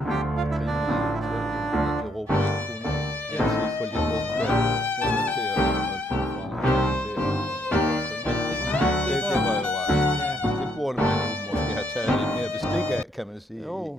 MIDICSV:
0, 0, Header, 1, 6, 480
1, 0, Start_track
1, 0, Key_signature, -2, "minor"
1, 0, Tempo, 557103
1, 50, Time_signature, 4, 2, 24, 8
1, 2930, Tempo, 539568
1, 7730, Tempo, 546448
1, 11447, End_track
2, 0, Start_track
2, 0, Title_t, "Violin"
2, 0, Program_c, 0, 40
2, 1979, Note_on_c, 0, 74, 66
2, 2422, Note_off_c, 0, 74, 0
2, 2440, Note_on_c, 0, 74, 67
2, 2920, Note_on_c, 0, 75, 70
2, 2933, Note_off_c, 0, 74, 0
2, 3393, Note_off_c, 0, 75, 0
2, 3398, Note_on_c, 0, 75, 75
2, 3882, Note_on_c, 0, 79, 83
2, 3896, Note_off_c, 0, 75, 0
2, 4368, Note_on_c, 0, 81, 89
2, 4381, Note_off_c, 0, 79, 0
2, 4602, Note_on_c, 0, 79, 83
2, 4615, Note_off_c, 0, 81, 0
2, 5566, Note_off_c, 0, 79, 0
2, 5815, Note_on_c, 0, 72, 72
2, 6258, Note_off_c, 0, 72, 0
2, 6288, Note_on_c, 0, 72, 75
2, 6768, Note_on_c, 0, 74, 75
2, 6781, Note_off_c, 0, 72, 0
2, 7248, Note_off_c, 0, 74, 0
2, 7258, Note_on_c, 0, 74, 86
2, 7725, Note_on_c, 0, 78, 88
2, 7738, Note_off_c, 0, 74, 0
2, 8211, Note_on_c, 0, 79, 89
2, 8224, Note_off_c, 0, 78, 0
2, 8449, Note_off_c, 0, 79, 0
2, 8466, Note_on_c, 0, 78, 87
2, 9387, Note_off_c, 0, 78, 0
2, 9657, Note_on_c, 0, 74, 72
2, 10102, Note_off_c, 0, 74, 0
2, 10146, Note_on_c, 0, 74, 73
2, 10616, Note_on_c, 0, 75, 74
2, 10629, Note_off_c, 0, 74, 0
2, 11095, Note_off_c, 0, 75, 0
2, 11101, Note_on_c, 0, 75, 78
2, 11447, Note_off_c, 0, 75, 0
2, 11447, End_track
3, 0, Start_track
3, 0, Title_t, "Bandoneon"
3, 0, Program_c, 1, 23
3, 85, Note_on_c, 1, 67, 74
3, 185, Note_off_c, 1, 67, 0
3, 319, Note_on_c, 1, 65, 68
3, 367, Note_off_c, 1, 65, 0
3, 440, Note_on_c, 1, 64, 62
3, 487, Note_off_c, 1, 64, 0
3, 574, Note_on_c, 1, 62, 67
3, 978, Note_on_c, 1, 64, 40
3, 985, Note_off_c, 1, 62, 0
3, 1026, Note_off_c, 1, 64, 0
3, 1044, Note_on_c, 1, 62, 61
3, 1725, Note_off_c, 1, 62, 0
3, 11447, End_track
4, 0, Start_track
4, 0, Title_t, "String section"
4, 0, Program_c, 2, 48
4, 1973, Note_on_c, 2, 58, 68
4, 1976, Note_on_c, 2, 67, 58
4, 1979, Note_on_c, 2, 69, 70
4, 2178, Note_off_c, 2, 58, 0
4, 2179, Note_off_c, 2, 67, 0
4, 2181, Note_off_c, 2, 69, 0
4, 2452, Note_on_c, 2, 69, 45
4, 2453, Note_on_c, 2, 58, 37
4, 2454, Note_on_c, 2, 67, 35
4, 2653, Note_off_c, 2, 69, 0
4, 2654, Note_off_c, 2, 58, 0
4, 2654, Note_off_c, 2, 67, 0
4, 2920, Note_on_c, 2, 60, 60
4, 2923, Note_on_c, 2, 63, 59
4, 2923, Note_on_c, 2, 69, 67
4, 3130, Note_off_c, 2, 60, 0
4, 3131, Note_off_c, 2, 63, 0
4, 3131, Note_off_c, 2, 69, 0
4, 3405, Note_on_c, 2, 63, 43
4, 3406, Note_on_c, 2, 60, 47
4, 3410, Note_on_c, 2, 69, 52
4, 3614, Note_off_c, 2, 60, 0
4, 3614, Note_off_c, 2, 63, 0
4, 3616, Note_off_c, 2, 69, 0
4, 3890, Note_on_c, 2, 58, 68
4, 3895, Note_on_c, 2, 67, 72
4, 3896, Note_on_c, 2, 62, 61
4, 4098, Note_off_c, 2, 58, 0
4, 4101, Note_off_c, 2, 62, 0
4, 4101, Note_off_c, 2, 67, 0
4, 4376, Note_on_c, 2, 62, 38
4, 4376, Note_on_c, 2, 67, 46
4, 4377, Note_on_c, 2, 58, 44
4, 4581, Note_off_c, 2, 58, 0
4, 4581, Note_off_c, 2, 62, 0
4, 4581, Note_off_c, 2, 67, 0
4, 4850, Note_on_c, 2, 57, 63
4, 4850, Note_on_c, 2, 60, 64
4, 4852, Note_on_c, 2, 67, 71
4, 5056, Note_off_c, 2, 57, 0
4, 5056, Note_off_c, 2, 60, 0
4, 5057, Note_off_c, 2, 67, 0
4, 5330, Note_on_c, 2, 60, 44
4, 5331, Note_on_c, 2, 57, 49
4, 5335, Note_on_c, 2, 67, 52
4, 5534, Note_off_c, 2, 57, 0
4, 5534, Note_off_c, 2, 60, 0
4, 5537, Note_off_c, 2, 67, 0
4, 5809, Note_on_c, 2, 60, 73
4, 5810, Note_on_c, 2, 63, 64
4, 5813, Note_on_c, 2, 67, 79
4, 6011, Note_off_c, 2, 60, 0
4, 6011, Note_off_c, 2, 63, 0
4, 6013, Note_off_c, 2, 67, 0
4, 6284, Note_on_c, 2, 60, 45
4, 6288, Note_on_c, 2, 63, 40
4, 6289, Note_on_c, 2, 67, 49
4, 6489, Note_off_c, 2, 60, 0
4, 6492, Note_off_c, 2, 63, 0
4, 6492, Note_off_c, 2, 67, 0
4, 6762, Note_on_c, 2, 58, 72
4, 6766, Note_on_c, 2, 63, 67
4, 6768, Note_on_c, 2, 67, 79
4, 6967, Note_off_c, 2, 58, 0
4, 6969, Note_off_c, 2, 63, 0
4, 6970, Note_off_c, 2, 67, 0
4, 7245, Note_on_c, 2, 58, 51
4, 7246, Note_on_c, 2, 63, 46
4, 7249, Note_on_c, 2, 67, 57
4, 7449, Note_off_c, 2, 58, 0
4, 7450, Note_off_c, 2, 63, 0
4, 7451, Note_off_c, 2, 67, 0
4, 7723, Note_on_c, 2, 57, 73
4, 7725, Note_on_c, 2, 62, 68
4, 7726, Note_on_c, 2, 66, 78
4, 7927, Note_off_c, 2, 57, 0
4, 7928, Note_off_c, 2, 62, 0
4, 7928, Note_off_c, 2, 66, 0
4, 8198, Note_on_c, 2, 57, 43
4, 8202, Note_on_c, 2, 62, 39
4, 8206, Note_on_c, 2, 66, 45
4, 8405, Note_off_c, 2, 57, 0
4, 8406, Note_off_c, 2, 62, 0
4, 8408, Note_off_c, 2, 66, 0
4, 8681, Note_on_c, 2, 57, 68
4, 8685, Note_on_c, 2, 62, 62
4, 8685, Note_on_c, 2, 66, 72
4, 8887, Note_off_c, 2, 57, 0
4, 8888, Note_off_c, 2, 66, 0
4, 8889, Note_off_c, 2, 62, 0
4, 9167, Note_on_c, 2, 57, 44
4, 9170, Note_on_c, 2, 66, 53
4, 9171, Note_on_c, 2, 62, 42
4, 9372, Note_off_c, 2, 57, 0
4, 9374, Note_off_c, 2, 62, 0
4, 9374, Note_off_c, 2, 66, 0
4, 9650, Note_on_c, 2, 58, 66
4, 9651, Note_on_c, 2, 67, 61
4, 9654, Note_on_c, 2, 69, 74
4, 9853, Note_off_c, 2, 58, 0
4, 9854, Note_off_c, 2, 67, 0
4, 9856, Note_off_c, 2, 69, 0
4, 10128, Note_on_c, 2, 58, 42
4, 10132, Note_on_c, 2, 67, 38
4, 10133, Note_on_c, 2, 69, 43
4, 10333, Note_off_c, 2, 58, 0
4, 10334, Note_off_c, 2, 67, 0
4, 10335, Note_off_c, 2, 69, 0
4, 10611, Note_on_c, 2, 60, 63
4, 10611, Note_on_c, 2, 63, 64
4, 10612, Note_on_c, 2, 67, 77
4, 10814, Note_off_c, 2, 60, 0
4, 10814, Note_off_c, 2, 63, 0
4, 10815, Note_off_c, 2, 67, 0
4, 11086, Note_on_c, 2, 60, 49
4, 11087, Note_on_c, 2, 67, 51
4, 11089, Note_on_c, 2, 63, 46
4, 11291, Note_off_c, 2, 60, 0
4, 11291, Note_off_c, 2, 67, 0
4, 11292, Note_off_c, 2, 63, 0
4, 11447, End_track
5, 0, Start_track
5, 0, Title_t, "Grand piano"
5, 0, Program_c, 3, 0
5, 45, Note_on_c, 3, 50, 65
5, 58, Note_on_c, 3, 53, 53
5, 61, Note_on_c, 3, 38, 65
5, 69, Note_on_c, 3, 57, 50
5, 76, Note_on_c, 3, 65, 63
5, 739, Note_off_c, 3, 53, 0
5, 740, Note_off_c, 3, 38, 0
5, 740, Note_off_c, 3, 50, 0
5, 744, Note_off_c, 3, 57, 0
5, 748, Note_off_c, 3, 65, 0
5, 755, Note_on_c, 3, 50, 56
5, 763, Note_on_c, 3, 53, 50
5, 766, Note_on_c, 3, 45, 61
5, 768, Note_on_c, 3, 33, 63
5, 775, Note_on_c, 3, 57, 52
5, 786, Note_on_c, 3, 65, 64
5, 1455, Note_off_c, 3, 50, 0
5, 1460, Note_off_c, 3, 53, 0
5, 1461, Note_off_c, 3, 45, 0
5, 1462, Note_off_c, 3, 33, 0
5, 1465, Note_off_c, 3, 57, 0
5, 1471, Note_off_c, 3, 65, 0
5, 1486, Note_on_c, 3, 50, 64
5, 1489, Note_on_c, 3, 53, 50
5, 1491, Note_on_c, 3, 38, 67
5, 1492, Note_on_c, 3, 57, 50
5, 1496, Note_on_c, 3, 65, 63
5, 1700, Note_off_c, 3, 38, 0
5, 1700, Note_off_c, 3, 50, 0
5, 1700, Note_off_c, 3, 53, 0
5, 1701, Note_off_c, 3, 57, 0
5, 1703, Note_off_c, 3, 65, 0
5, 1975, Note_on_c, 3, 57, 53
5, 1976, Note_on_c, 3, 58, 54
5, 1978, Note_on_c, 3, 31, 69
5, 1979, Note_on_c, 3, 50, 60
5, 1983, Note_on_c, 3, 43, 67
5, 1986, Note_on_c, 3, 67, 63
5, 2179, Note_off_c, 3, 57, 0
5, 2180, Note_off_c, 3, 58, 0
5, 2181, Note_off_c, 3, 31, 0
5, 2181, Note_off_c, 3, 50, 0
5, 2183, Note_off_c, 3, 43, 0
5, 2184, Note_off_c, 3, 67, 0
5, 2450, Note_on_c, 3, 50, 46
5, 2450, Note_on_c, 3, 57, 38
5, 2452, Note_on_c, 3, 38, 46
5, 2454, Note_on_c, 3, 58, 36
5, 2460, Note_on_c, 3, 67, 44
5, 2652, Note_off_c, 3, 57, 0
5, 2653, Note_off_c, 3, 38, 0
5, 2654, Note_off_c, 3, 50, 0
5, 2654, Note_off_c, 3, 58, 0
5, 2657, Note_off_c, 3, 67, 0
5, 2921, Note_on_c, 3, 57, 53
5, 2925, Note_on_c, 3, 51, 57
5, 2925, Note_on_c, 3, 69, 68
5, 2927, Note_on_c, 3, 33, 69
5, 2927, Note_on_c, 3, 60, 55
5, 2928, Note_on_c, 3, 45, 66
5, 3130, Note_off_c, 3, 57, 0
5, 3132, Note_off_c, 3, 51, 0
5, 3132, Note_off_c, 3, 69, 0
5, 3133, Note_off_c, 3, 33, 0
5, 3133, Note_off_c, 3, 60, 0
5, 3134, Note_off_c, 3, 45, 0
5, 3417, Note_on_c, 3, 39, 48
5, 3418, Note_on_c, 3, 57, 37
5, 3420, Note_on_c, 3, 27, 49
5, 3420, Note_on_c, 3, 51, 38
5, 3420, Note_on_c, 3, 60, 37
5, 3421, Note_on_c, 3, 69, 45
5, 3620, Note_off_c, 3, 39, 0
5, 3620, Note_off_c, 3, 57, 0
5, 3621, Note_off_c, 3, 27, 0
5, 3621, Note_off_c, 3, 51, 0
5, 3621, Note_off_c, 3, 60, 0
5, 3622, Note_off_c, 3, 69, 0
5, 3720, Note_on_c, 3, 31, 45
5, 3773, Note_on_c, 3, 32, 51
5, 3780, Note_off_c, 3, 31, 0
5, 3835, Note_on_c, 3, 33, 64
5, 3836, Note_off_c, 3, 32, 0
5, 3896, Note_on_c, 3, 50, 63
5, 3897, Note_on_c, 3, 34, 69
5, 3898, Note_off_c, 3, 33, 0
5, 3903, Note_on_c, 3, 67, 69
5, 3904, Note_on_c, 3, 58, 57
5, 3906, Note_on_c, 3, 55, 59
5, 3907, Note_on_c, 3, 46, 71
5, 4101, Note_off_c, 3, 50, 0
5, 4102, Note_off_c, 3, 34, 0
5, 4104, Note_off_c, 3, 67, 0
5, 4105, Note_off_c, 3, 58, 0
5, 4106, Note_off_c, 3, 55, 0
5, 4107, Note_off_c, 3, 46, 0
5, 4380, Note_on_c, 3, 50, 42
5, 4381, Note_on_c, 3, 34, 48
5, 4385, Note_on_c, 3, 46, 49
5, 4385, Note_on_c, 3, 55, 38
5, 4386, Note_on_c, 3, 58, 38
5, 4387, Note_on_c, 3, 67, 47
5, 4583, Note_off_c, 3, 34, 0
5, 4583, Note_off_c, 3, 50, 0
5, 4585, Note_off_c, 3, 46, 0
5, 4585, Note_off_c, 3, 55, 0
5, 4586, Note_off_c, 3, 58, 0
5, 4586, Note_off_c, 3, 67, 0
5, 4851, Note_on_c, 3, 51, 61
5, 4856, Note_on_c, 3, 48, 72
5, 4859, Note_on_c, 3, 36, 72
5, 4860, Note_on_c, 3, 60, 57
5, 4861, Note_on_c, 3, 57, 58
5, 4861, Note_on_c, 3, 67, 68
5, 5056, Note_off_c, 3, 51, 0
5, 5059, Note_off_c, 3, 48, 0
5, 5060, Note_off_c, 3, 36, 0
5, 5061, Note_off_c, 3, 57, 0
5, 5061, Note_off_c, 3, 60, 0
5, 5061, Note_off_c, 3, 67, 0
5, 5337, Note_on_c, 3, 48, 48
5, 5337, Note_on_c, 3, 57, 39
5, 5338, Note_on_c, 3, 51, 41
5, 5340, Note_on_c, 3, 36, 52
5, 5341, Note_on_c, 3, 60, 39
5, 5343, Note_on_c, 3, 67, 47
5, 5537, Note_off_c, 3, 48, 0
5, 5537, Note_off_c, 3, 57, 0
5, 5538, Note_off_c, 3, 51, 0
5, 5539, Note_off_c, 3, 36, 0
5, 5539, Note_off_c, 3, 60, 0
5, 5541, Note_off_c, 3, 67, 0
5, 5632, Note_on_c, 3, 33, 45
5, 5693, Note_off_c, 3, 33, 0
5, 5699, Note_on_c, 3, 34, 57
5, 5756, Note_off_c, 3, 34, 0
5, 5757, Note_on_c, 3, 35, 68
5, 5807, Note_on_c, 3, 51, 66
5, 5807, Note_on_c, 3, 67, 75
5, 5808, Note_on_c, 3, 48, 78
5, 5809, Note_on_c, 3, 36, 76
5, 5809, Note_on_c, 3, 55, 57
5, 5811, Note_on_c, 3, 60, 59
5, 5814, Note_off_c, 3, 35, 0
5, 6010, Note_off_c, 3, 48, 0
5, 6010, Note_off_c, 3, 51, 0
5, 6010, Note_off_c, 3, 55, 0
5, 6010, Note_off_c, 3, 67, 0
5, 6011, Note_off_c, 3, 36, 0
5, 6012, Note_off_c, 3, 60, 0
5, 6280, Note_on_c, 3, 31, 52
5, 6281, Note_on_c, 3, 55, 42
5, 6282, Note_on_c, 3, 51, 43
5, 6282, Note_on_c, 3, 60, 39
5, 6285, Note_on_c, 3, 43, 53
5, 6289, Note_on_c, 3, 67, 49
5, 6488, Note_off_c, 3, 31, 0
5, 6488, Note_off_c, 3, 51, 0
5, 6488, Note_off_c, 3, 55, 0
5, 6488, Note_off_c, 3, 60, 0
5, 6490, Note_off_c, 3, 43, 0
5, 6492, Note_off_c, 3, 67, 0
5, 6764, Note_on_c, 3, 55, 62
5, 6766, Note_on_c, 3, 51, 77
5, 6766, Note_on_c, 3, 58, 60
5, 6767, Note_on_c, 3, 39, 73
5, 6770, Note_on_c, 3, 67, 73
5, 6968, Note_off_c, 3, 55, 0
5, 6969, Note_off_c, 3, 58, 0
5, 6970, Note_off_c, 3, 39, 0
5, 6971, Note_off_c, 3, 51, 0
5, 6971, Note_off_c, 3, 67, 0
5, 7250, Note_on_c, 3, 46, 54
5, 7253, Note_on_c, 3, 58, 40
5, 7254, Note_on_c, 3, 34, 52
5, 7254, Note_on_c, 3, 55, 39
5, 7255, Note_on_c, 3, 51, 43
5, 7257, Note_on_c, 3, 67, 47
5, 7452, Note_off_c, 3, 46, 0
5, 7453, Note_off_c, 3, 58, 0
5, 7454, Note_off_c, 3, 34, 0
5, 7454, Note_off_c, 3, 55, 0
5, 7455, Note_off_c, 3, 51, 0
5, 7455, Note_off_c, 3, 67, 0
5, 7561, Note_on_c, 3, 35, 44
5, 7616, Note_off_c, 3, 35, 0
5, 7616, Note_on_c, 3, 36, 55
5, 7673, Note_off_c, 3, 36, 0
5, 7676, Note_on_c, 3, 37, 66
5, 7734, Note_off_c, 3, 37, 0
5, 7738, Note_on_c, 3, 50, 77
5, 7740, Note_on_c, 3, 38, 76
5, 7740, Note_on_c, 3, 54, 55
5, 7741, Note_on_c, 3, 57, 59
5, 7741, Note_on_c, 3, 66, 73
5, 7936, Note_off_c, 3, 38, 0
5, 7936, Note_off_c, 3, 54, 0
5, 7936, Note_off_c, 3, 57, 0
5, 7936, Note_off_c, 3, 66, 0
5, 7937, Note_off_c, 3, 50, 0
5, 8212, Note_on_c, 3, 45, 50
5, 8212, Note_on_c, 3, 54, 39
5, 8214, Note_on_c, 3, 33, 46
5, 8214, Note_on_c, 3, 66, 47
5, 8215, Note_on_c, 3, 50, 41
5, 8216, Note_on_c, 3, 57, 39
5, 8411, Note_off_c, 3, 54, 0
5, 8412, Note_off_c, 3, 33, 0
5, 8412, Note_off_c, 3, 45, 0
5, 8412, Note_off_c, 3, 66, 0
5, 8413, Note_off_c, 3, 50, 0
5, 8413, Note_off_c, 3, 57, 0
5, 8687, Note_on_c, 3, 50, 71
5, 8690, Note_on_c, 3, 38, 75
5, 8692, Note_on_c, 3, 54, 57
5, 8693, Note_on_c, 3, 57, 54
5, 8693, Note_on_c, 3, 66, 64
5, 8891, Note_off_c, 3, 38, 0
5, 8891, Note_off_c, 3, 50, 0
5, 8892, Note_off_c, 3, 54, 0
5, 8892, Note_off_c, 3, 66, 0
5, 8893, Note_off_c, 3, 57, 0
5, 9169, Note_on_c, 3, 50, 40
5, 9170, Note_on_c, 3, 33, 47
5, 9170, Note_on_c, 3, 45, 48
5, 9171, Note_on_c, 3, 57, 38
5, 9172, Note_on_c, 3, 54, 37
5, 9176, Note_on_c, 3, 66, 45
5, 9373, Note_off_c, 3, 50, 0
5, 9374, Note_off_c, 3, 33, 0
5, 9374, Note_off_c, 3, 45, 0
5, 9374, Note_off_c, 3, 57, 0
5, 9375, Note_off_c, 3, 54, 0
5, 9377, Note_off_c, 3, 66, 0
5, 9645, Note_on_c, 3, 58, 58
5, 9646, Note_on_c, 3, 31, 74
5, 9646, Note_on_c, 3, 43, 71
5, 9646, Note_on_c, 3, 50, 59
5, 9646, Note_on_c, 3, 57, 57
5, 9648, Note_on_c, 3, 67, 68
5, 9851, Note_off_c, 3, 31, 0
5, 9851, Note_off_c, 3, 43, 0
5, 9851, Note_off_c, 3, 50, 0
5, 9851, Note_off_c, 3, 58, 0
5, 9852, Note_off_c, 3, 57, 0
5, 9853, Note_off_c, 3, 67, 0
5, 10128, Note_on_c, 3, 50, 48
5, 10130, Note_on_c, 3, 57, 37
5, 10132, Note_on_c, 3, 58, 38
5, 10133, Note_on_c, 3, 38, 47
5, 10136, Note_on_c, 3, 67, 44
5, 10334, Note_off_c, 3, 57, 0
5, 10334, Note_off_c, 3, 58, 0
5, 10335, Note_off_c, 3, 38, 0
5, 10335, Note_off_c, 3, 50, 0
5, 10336, Note_off_c, 3, 67, 0
5, 10612, Note_on_c, 3, 51, 66
5, 10613, Note_on_c, 3, 55, 60
5, 10614, Note_on_c, 3, 31, 76
5, 10615, Note_on_c, 3, 60, 59
5, 10618, Note_on_c, 3, 67, 68
5, 10619, Note_on_c, 3, 43, 71
5, 10815, Note_off_c, 3, 51, 0
5, 10815, Note_off_c, 3, 55, 0
5, 10816, Note_off_c, 3, 31, 0
5, 10816, Note_off_c, 3, 60, 0
5, 10818, Note_off_c, 3, 43, 0
5, 10818, Note_off_c, 3, 67, 0
5, 11094, Note_on_c, 3, 51, 43
5, 11095, Note_on_c, 3, 60, 39
5, 11096, Note_on_c, 3, 55, 41
5, 11098, Note_on_c, 3, 31, 50
5, 11098, Note_on_c, 3, 43, 53
5, 11103, Note_on_c, 3, 67, 47
5, 11295, Note_off_c, 3, 51, 0
5, 11295, Note_off_c, 3, 60, 0
5, 11296, Note_off_c, 3, 55, 0
5, 11297, Note_off_c, 3, 31, 0
5, 11297, Note_off_c, 3, 43, 0
5, 11299, Note_off_c, 3, 67, 0
5, 11397, Note_on_c, 3, 30, 43
5, 11447, Note_off_c, 3, 30, 0
5, 11447, End_track
6, 0, Start_track
6, 0, Title_t, "Double bass"
6, 0, Program_c, 4, 43
6, 50, Note_on_c, 4, 38, 70
6, 735, Note_off_c, 4, 38, 0
6, 768, Note_on_c, 4, 33, 76
6, 1462, Note_off_c, 4, 33, 0
6, 1499, Note_on_c, 4, 38, 76
6, 1705, Note_off_c, 4, 38, 0
6, 1981, Note_on_c, 4, 31, 75
6, 2182, Note_off_c, 4, 31, 0
6, 2460, Note_on_c, 4, 38, 46
6, 2657, Note_off_c, 4, 38, 0
6, 2930, Note_on_c, 4, 33, 74
6, 3134, Note_off_c, 4, 33, 0
6, 3430, Note_on_c, 4, 39, 55
6, 3626, Note_off_c, 4, 39, 0
6, 3663, Note_on_c, 4, 32, 49
6, 3894, Note_off_c, 4, 32, 0
6, 3899, Note_on_c, 4, 34, 80
6, 4103, Note_off_c, 4, 34, 0
6, 4386, Note_on_c, 4, 34, 49
6, 4586, Note_off_c, 4, 34, 0
6, 4863, Note_on_c, 4, 36, 80
6, 5062, Note_off_c, 4, 36, 0
6, 5339, Note_on_c, 4, 36, 57
6, 5539, Note_off_c, 4, 36, 0
6, 5582, Note_on_c, 4, 34, 49
6, 5812, Note_off_c, 4, 34, 0
6, 5818, Note_on_c, 4, 36, 83
6, 6015, Note_off_c, 4, 36, 0
6, 6299, Note_on_c, 4, 31, 56
6, 6497, Note_off_c, 4, 31, 0
6, 6781, Note_on_c, 4, 39, 78
6, 6976, Note_off_c, 4, 39, 0
6, 7247, Note_on_c, 4, 34, 57
6, 7450, Note_off_c, 4, 34, 0
6, 7488, Note_on_c, 4, 36, 51
6, 7728, Note_off_c, 4, 36, 0
6, 7733, Note_on_c, 4, 38, 80
6, 7932, Note_off_c, 4, 38, 0
6, 8205, Note_on_c, 4, 33, 51
6, 8408, Note_off_c, 4, 33, 0
6, 8685, Note_on_c, 4, 38, 73
6, 8889, Note_off_c, 4, 38, 0
6, 9164, Note_on_c, 4, 33, 55
6, 9371, Note_off_c, 4, 33, 0
6, 9648, Note_on_c, 4, 31, 77
6, 9852, Note_off_c, 4, 31, 0
6, 10132, Note_on_c, 4, 38, 52
6, 10334, Note_off_c, 4, 38, 0
6, 10611, Note_on_c, 4, 31, 78
6, 10814, Note_off_c, 4, 31, 0
6, 11094, Note_on_c, 4, 31, 57
6, 11295, Note_off_c, 4, 31, 0
6, 11334, Note_on_c, 4, 31, 50
6, 11447, Note_off_c, 4, 31, 0
6, 11447, End_track
0, 0, End_of_file